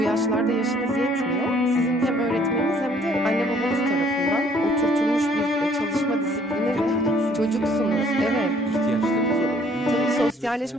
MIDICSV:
0, 0, Header, 1, 3, 480
1, 0, Start_track
1, 0, Tempo, 560748
1, 50, Time_signature, 4, 2, 24, 8
1, 8819, End_track
2, 0, Start_track
2, 0, Title_t, "Felt piano"
2, 0, Program_c, 0, 0
2, 45, Note_on_c, 0, 64, 78
2, 197, Note_off_c, 0, 64, 0
2, 284, Note_on_c, 0, 61, 62
2, 587, Note_off_c, 0, 61, 0
2, 762, Note_on_c, 0, 61, 65
2, 1065, Note_off_c, 0, 61, 0
2, 1247, Note_on_c, 0, 59, 68
2, 1549, Note_off_c, 0, 59, 0
2, 1730, Note_on_c, 0, 61, 68
2, 1881, Note_off_c, 0, 61, 0
2, 1969, Note_on_c, 0, 64, 80
2, 2120, Note_off_c, 0, 64, 0
2, 2212, Note_on_c, 0, 62, 68
2, 2512, Note_off_c, 0, 62, 0
2, 2686, Note_on_c, 0, 62, 73
2, 2988, Note_off_c, 0, 62, 0
2, 3172, Note_on_c, 0, 61, 67
2, 3472, Note_off_c, 0, 61, 0
2, 3650, Note_on_c, 0, 62, 68
2, 3800, Note_off_c, 0, 62, 0
2, 3890, Note_on_c, 0, 64, 81
2, 4040, Note_off_c, 0, 64, 0
2, 4129, Note_on_c, 0, 62, 67
2, 4430, Note_off_c, 0, 62, 0
2, 4611, Note_on_c, 0, 62, 69
2, 4911, Note_off_c, 0, 62, 0
2, 5088, Note_on_c, 0, 61, 71
2, 5390, Note_off_c, 0, 61, 0
2, 5568, Note_on_c, 0, 62, 67
2, 5719, Note_off_c, 0, 62, 0
2, 5800, Note_on_c, 0, 64, 81
2, 5954, Note_off_c, 0, 64, 0
2, 6044, Note_on_c, 0, 62, 71
2, 6347, Note_off_c, 0, 62, 0
2, 6526, Note_on_c, 0, 62, 72
2, 6828, Note_off_c, 0, 62, 0
2, 7005, Note_on_c, 0, 61, 69
2, 7307, Note_off_c, 0, 61, 0
2, 7483, Note_on_c, 0, 62, 71
2, 7636, Note_off_c, 0, 62, 0
2, 7727, Note_on_c, 0, 64, 85
2, 7878, Note_off_c, 0, 64, 0
2, 7961, Note_on_c, 0, 62, 71
2, 8265, Note_off_c, 0, 62, 0
2, 8442, Note_on_c, 0, 62, 74
2, 8745, Note_off_c, 0, 62, 0
2, 8819, End_track
3, 0, Start_track
3, 0, Title_t, "Cello"
3, 0, Program_c, 1, 42
3, 67, Note_on_c, 1, 57, 73
3, 425, Note_on_c, 1, 59, 87
3, 438, Note_off_c, 1, 57, 0
3, 778, Note_off_c, 1, 59, 0
3, 792, Note_on_c, 1, 61, 83
3, 1026, Note_on_c, 1, 59, 93
3, 1039, Note_off_c, 1, 61, 0
3, 1499, Note_on_c, 1, 52, 74
3, 1512, Note_off_c, 1, 59, 0
3, 1991, Note_on_c, 1, 55, 72
3, 2003, Note_off_c, 1, 52, 0
3, 2460, Note_off_c, 1, 55, 0
3, 2469, Note_on_c, 1, 55, 83
3, 2942, Note_on_c, 1, 59, 93
3, 2955, Note_off_c, 1, 55, 0
3, 3301, Note_on_c, 1, 61, 98
3, 3314, Note_off_c, 1, 59, 0
3, 3901, Note_on_c, 1, 62, 94
3, 3913, Note_off_c, 1, 61, 0
3, 5326, Note_off_c, 1, 62, 0
3, 5331, Note_on_c, 1, 55, 70
3, 5817, Note_on_c, 1, 57, 72
3, 5829, Note_off_c, 1, 55, 0
3, 6293, Note_off_c, 1, 57, 0
3, 6298, Note_on_c, 1, 57, 77
3, 6771, Note_on_c, 1, 61, 88
3, 6784, Note_off_c, 1, 57, 0
3, 7139, Note_on_c, 1, 62, 77
3, 7151, Note_off_c, 1, 61, 0
3, 7254, Note_on_c, 1, 57, 78
3, 7267, Note_off_c, 1, 62, 0
3, 7737, Note_on_c, 1, 59, 75
3, 7750, Note_off_c, 1, 57, 0
3, 8213, Note_off_c, 1, 59, 0
3, 8219, Note_on_c, 1, 59, 90
3, 8704, Note_on_c, 1, 62, 96
3, 8716, Note_off_c, 1, 59, 0
3, 8819, Note_off_c, 1, 62, 0
3, 8819, End_track
0, 0, End_of_file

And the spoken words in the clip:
yaşlarda yaşınız yetmiyor. Sizin hem öğretmeniniz hem de anne babanız tarafından oturtulmuş bir e, çalışma disiplini ve, çocuksunuz. çocuksunuz. Yani. evet. ihtiyaçlarınız var. Oyun. Tabii sosyalleşme.